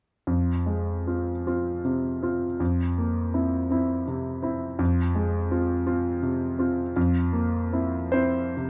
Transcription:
grand piano
0.27 F2
0.66 G#3
1.07 C4 F4
1.47 C4 F4
1.85 C3
2.22 C4 F4
2.60 F2
2.98 A#3
3.34 C4 E4
3.70 C4 E4
4.08 C3
4.42 C4 E4
4.79 F2
5.15 G#3
5.51 C4 F4
5.87 C4 F4
6.23 C3
6.59 C4 F4
6.96 F2
7.33 A#3
7.73 C4 E4
8.12 C4 E4 C5
8.57 C3

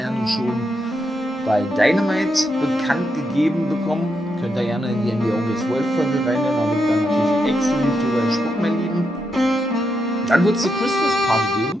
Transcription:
cello
0.05 A3
0.48 A#3
0.92 C4
1.71 D4
2.10 D#4
2.50 C4
2.91 A#3
3.28 G3
4.04 F3
4.42 G3
4.84 G#3
5.21 A#3
5.61 C4
6.35 D4
6.73 D#4
7.08 G#3 D4
7.46 C4
7.83 A#3
8.58 G#3
9.32 C4
9.74 A#3
10.66 G4

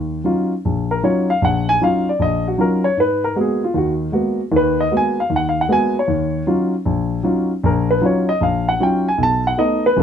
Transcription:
grand piano
Already playing: D#2
0.24 F#3 C#4 D#4 F4
0.65 A#1
0.91 A#4
1.03 F#3 C#4 D#4 F4 C#5
1.30 F5
1.42 A#1 F#5
1.69 G#5
1.81 F#3 C#4 D#4 F4 F5
2.09 D5
2.19 A#1 D#5
2.48 F#4
2.58 F#3 C#4 D#4 F4 A#4
2.84 C#5
2.97 G#2 B4
3.24 A#4
3.36 G#3 A#3 B3 F#4
3.41 G#4
3.64 F4
3.74 D#2 D#3 F#4
4.12 G#3 A#3 B3 F#4
4.52 D#2 D#3
4.56 B4
4.81 D#5
4.91 G#3 A#3 B3 F#4
4.97 G#5
5.20 F5
5.30 D#2
5.36 F#5
5.49 F5
5.61 F#5
5.69 G#3 A#3 B3 F#4 G#5
5.99 C#5
6.08 D#2
6.47 F#3 C#4 D#4 F4
6.85 A#1
7.23 F#3 C#4 D#4 F4
7.63 A#1 A#4
7.91 B4
8.01 F#3 C#4 D#4 F4
8.05 C#5
8.29 D#5
8.41 A#1 F5
8.69 F#5
8.80 F#3 C#4 D#4 F4 G5
9.08 G#5
9.18 B1
9.23 A5
9.47 F#5
9.58 A3 B3 D#4 D#5
9.86 B4
9.96 F#1 F#2

